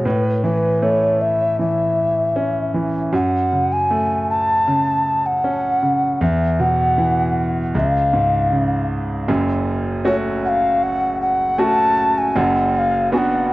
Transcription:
0.05 3.09 A2 medium
0.05 0.43 B4 medium
0.44 1.58 E3 soft
0.44 0.84 B4 medium
0.82 2.32 A3 soft
0.82 1.23 C#5 medium
1.21 1.60 E5 medium
1.59 2.73 E3 soft
1.59 2.71 E5 medium
2.36 3.11 C#4 soft
2.74 3.12 E3 soft
3.13 6.17 F#2 medium
3.13 3.74 F#5 medium
3.52 4.66 C#3 soft
3.72 4.29 G#5 medium
3.90 5.40 A3 soft
4.30 5.28 A5 medium
4.67 5.81 C#3 medium
5.26 6.22 F#5 medium
5.44 6.19 C#4 soft
5.83 6.20 C#3 soft
6.21 7.71 E2 medium
6.21 6.62 E5 medium
6.60 7.71 B2 soft
6.60 7.48 F#5 medium
6.98 7.72 E3 soft
7.75 9.25 C#2 medium
7.75 8.87 F5 medium
8.13 9.25 G#2 soft
8.52 9.26 C#3 soft
9.28 12.32 F#1 medium
9.28 12.32 F#2 medium
10.04 10.80 A3 soft
10.04 10.80 C#4 soft
10.04 10.80 F#4 medium
10.04 10.15 C#5 medium
10.45 10.85 F5 medium
10.45 10.49 F#5 medium
10.83 11.21 F#5 loud
11.21 11.60 F#5 loud
11.58 12.33 A3 medium
11.58 12.34 C#4 soft
11.58 12.34 F#4 medium
11.58 12.19 A5 loud
12.18 12.38 G#5 loud
12.35 13.52 F#1 medium
12.35 13.52 F#2 medium
12.35 12.75 F#5 loud
12.75 13.12 F5 loud
12.75 12.80 F#5 medium
13.12 13.52 B3 medium
13.12 13.52 D4 soft
13.12 13.52 F#4 medium
13.12 13.19 G#5 medium
13.18 13.52 F#5 loud

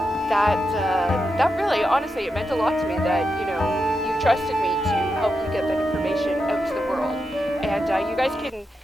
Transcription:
0.00 2.89 D#2 medium
0.00 0.11 D3 medium
0.00 0.70 D#3 medium
0.00 1.22 A4 medium
0.00 0.81 A5 loud
0.11 1.09 D3 medium
0.11 tabla te medium
0.47 tabla na medium
0.47 tabla ge medium
0.70 1.71 D#3 medium
0.78 1.11 G5 medium
0.78 tabla ge soft
1.09 3.48 D3 medium
1.09 2.04 E5 medium
1.09 tabla na medium
1.09 tabla ge medium
1.18 1.25 G4 soft
1.25 2.15 E4 medium
1.71 2.30 D#3 soft
1.71 tabla na medium
2.28 4.07 D#3 medium
2.28 2.36 E5 medium
2.35 2.98 D#5 medium
2.35 tabla tin medium
2.35 tabla ge medium
2.51 3.15 D#4 medium
2.67 tabla na medium
2.82 tabla ke medium
2.89 5.25 D#2 medium
2.97 3.60 G5 loud
2.97 tabla na medium
2.97 tabla ge medium
3.13 3.78 G4 medium
3.48 5.84 D3 medium
3.59 4.52 A5 loud
3.59 tabla na medium
3.59 tabla ge medium
3.77 5.05 A4 medium
4.07 4.66 D#3 medium
4.23 tabla tin medium
4.23 tabla ge medium
4.52 4.82 A5 medium
4.66 6.43 D#3 medium
4.83 5.14 G5 medium
4.83 tabla tin medium
4.83 tabla ge medium
5.00 5.64 G4 medium
5.13 5.46 E5 medium
5.13 tabla na medium
5.26 7.61 D#2 medium
5.44 6.09 D#5 medium
5.44 tabla tin medium
5.44 tabla ge medium
5.62 6.26 D#4 medium
5.78 tabla na medium
5.84 8.19 D3 medium
5.94 tabla ke medium
6.08 6.40 D5 medium
6.08 tabla tin medium
6.24 6.56 D4 medium
6.39 6.72 E5 medium
6.39 tabla na medium
6.43 7.02 D#3 medium
6.55 6.84 E4 medium
6.71 7.07 C5 medium
6.71 tabla tin medium
6.87 7.21 C4 medium
7.02 8.50 D#3 medium
7.02 tabla na medium
7.32 7.60 D5 medium
7.32 tabla te medium
7.48 7.80 D4 medium
7.48 tabla te medium
7.59 8.50 D#2 medium
7.59 7.65 G5 medium
7.63 8.25 E5 medium
7.63 tabla ke medium
7.79 8.37 E4 medium
7.79 tabla te medium
7.94 tabla na medium
8.20 8.50 D3 medium
8.25 tabla na medium

